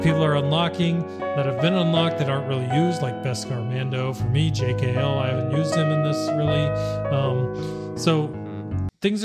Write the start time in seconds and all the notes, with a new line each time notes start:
Already playing: F#2 F#3 G#3 C#4 F#4
0.09 A#4 C#5
0.45 G#3
0.82 F#3
1.20 F#4 C#5
1.58 C#4 D#5
1.94 G#2 E3 G#3 B3 F#4 B4 E5
2.70 G#3 B4 F#5
3.07 E3
3.45 F#4
3.83 B3
4.20 G#1 G#2
4.59 B4
4.95 B3 D#5
5.33 D#3
5.53 C#5
5.71 F#4 D#5
6.08 D#4
6.28 E5
6.45 G#1 G#2 D#5
6.50 B4
7.05 C#5
7.23 F#4 B4
7.58 D#3
7.96 A#2
8.33 G#2
8.71 F#1 F#2